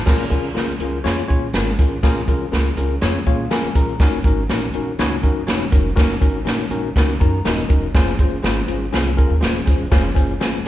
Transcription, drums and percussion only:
0.07 kick loud
0.07 snare loud
0.07 crash medium
0.31 kick medium
0.31 closed hi-hat medium
0.57 snare medium
0.57 closed hi-hat medium
0.80 closed hi-hat medium
1.05 snare medium
1.05 closed hi-hat medium
1.30 kick medium
1.30 closed hi-hat medium
1.54 snare loud
1.54 closed hi-hat medium
1.79 kick loud
1.79 snare soft
1.79 closed hi-hat medium
2.03 kick loud
2.03 snare loud
2.03 closed hi-hat medium
2.28 kick medium
2.28 closed hi-hat medium
2.53 snare medium
2.53 closed hi-hat medium
2.77 closed hi-hat medium
3.02 snare loud
3.02 closed hi-hat medium
3.27 kick medium
3.27 closed hi-hat soft
3.51 snare loud
3.51 closed hi-hat medium
3.75 kick medium
3.75 closed hi-hat medium
4.00 kick loud
4.00 snare medium
4.00 closed hi-hat medium
4.24 kick medium
4.24 closed hi-hat medium
4.49 snare medium
4.49 closed hi-hat medium
4.74 closed hi-hat medium
4.99 snare loud
4.99 closed hi-hat medium
5.24 kick medium
5.24 closed hi-hat medium
5.48 snare loud
5.48 closed hi-hat medium
5.72 kick loud
5.72 snare soft
5.72 closed hi-hat medium
5.97 kick loud
5.97 snare loud
5.97 closed hi-hat medium
6.22 kick medium
6.22 closed hi-hat medium
6.47 snare loud
6.47 closed hi-hat medium
6.70 closed hi-hat medium
6.96 kick medium
6.96 snare loud
6.96 closed hi-hat medium
7.21 kick medium
7.21 closed hi-hat soft
7.45 snare loud
7.45 closed hi-hat medium
7.70 kick loud
7.70 closed hi-hat medium
7.95 kick loud
7.95 snare loud
7.95 closed hi-hat medium
8.19 kick medium
8.19 closed hi-hat medium
8.44 snare loud
8.44 closed hi-hat medium
8.68 closed hi-hat medium
8.94 snare loud
8.94 closed hi-hat medium
9.18 kick medium
9.18 closed hi-hat soft
9.42 snare loud
9.42 closed hi-hat medium
9.67 kick medium
9.67 snare soft
9.67 closed hi-hat medium
9.92 kick loud
9.92 snare loud
9.92 closed hi-hat medium
10.16 kick medium
10.16 closed hi-hat medium
10.41 snare loud
10.41 closed hi-hat medium

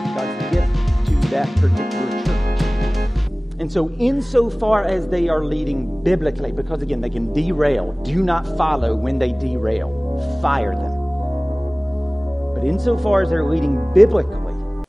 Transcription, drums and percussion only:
0.05 snare soft
0.18 ride medium
0.40 snare soft
0.53 kick loud
0.53 ride medium
0.74 snare soft
0.88 kick medium
0.88 ride medium
1.07 kick medium
1.07 triangle medium
1.21 snare loud
1.21 ride medium
1.21 maracas medium
1.44 snare medium
1.57 ride medium
1.77 ride soft
1.91 ride medium
2.11 ride soft
2.25 snare loud
2.25 ride medium
2.59 snare loud
2.59 ride medium
2.59 maracas medium
2.81 snare soft
2.94 ride medium
3.16 snare soft

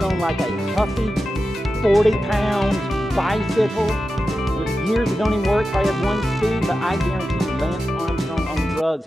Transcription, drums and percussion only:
0.01 kick medium
0.01 closed hi-hat medium
0.10 kick medium
0.19 closed hi-hat medium
0.39 snare loud
0.39 closed hi-hat medium
0.59 open hi-hat medium
0.78 kick medium
0.78 closed hi-hat medium
0.88 snare soft
0.96 kick medium
0.96 closed hi-hat medium
1.16 snare medium
1.16 closed hi-hat medium
1.35 kick medium
1.35 open hi-hat medium
1.55 closed hi-hat medium
1.65 kick medium
1.74 closed hi-hat soft
1.94 snare soft
2.13 floor tom medium
2.32 kick medium
2.32 closed hi-hat medium
2.52 closed hi-hat medium
2.62 kick medium
2.71 snare medium
2.71 closed hi-hat medium
2.91 kick medium
2.91 closed hi-hat soft
3.10 kick medium
3.10 closed hi-hat medium
3.30 closed hi-hat medium
3.49 snare loud
3.49 closed hi-hat medium
3.70 open hi-hat medium
3.88 kick loud
3.88 closed hi-hat medium
4.08 closed hi-hat soft
4.18 kick medium
4.27 snare medium
4.27 closed hi-hat medium
4.47 kick medium
4.47 closed hi-hat soft
4.67 closed hi-hat medium
4.86 closed hi-hat medium
4.96 kick medium
5.06 snare loud
5.06 closed hi-hat medium
5.25 kick medium
5.25 open hi-hat medium
5.45 kick loud
5.45 closed hi-hat medium
5.65 closed hi-hat medium
5.74 kick medium
5.84 snare loud
5.84 closed hi-hat medium
6.03 kick medium
6.03 closed hi-hat medium
6.23 kick medium
6.23 closed hi-hat medium
6.43 closed hi-hat medium
6.62 snare loud
6.62 closed hi-hat medium
6.82 open hi-hat medium
6.92 snare soft
7.01 kick loud
7.01 closed hi-hat medium
7.20 closed hi-hat medium
7.30 kick medium
7.40 snare loud
7.40 closed hi-hat medium
7.59 kick medium
7.59 closed hi-hat medium
7.70 snare soft
7.80 closed hi-hat medium
7.99 closed hi-hat medium
8.08 kick medium
8.18 snare loud
8.18 closed hi-hat medium
8.38 kick medium
8.38 open hi-hat medium
8.57 kick loud
8.57 closed hi-hat medium
8.68 snare soft
8.77 closed hi-hat medium

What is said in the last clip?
on like a huffy 40 pound bicycle with gears that don't even work. Probably had one speed, but I guarantee you, Lance Armstrong on drugs